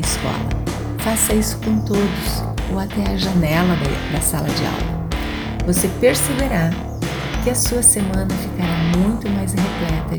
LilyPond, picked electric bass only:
\new Staff \with { instrumentName = "Picked electric bass" } { \clef bass \time 4/4 \key a \dorian \tempo 4 = 94 d,,8 d,,8 d,,8 d,,8 a,,8 d,,8 c,8 a,,8 | d,,8 d,,8 d,,8 d,,8 f,,8 f,,8 a,,8 e,,8 | d,,8 d,,8 d,,8 d,,8 a,,8 d,,8 c,8 a,,8 | d,,8 d,,8 d,,8 d,,8 a,,8 d,,8 a,,8 cis,8 | }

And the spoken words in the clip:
escola. Faça isso com todos ou até a janela da, da sala de aula. Você perceberá que a sua semana ficará muito mais repleta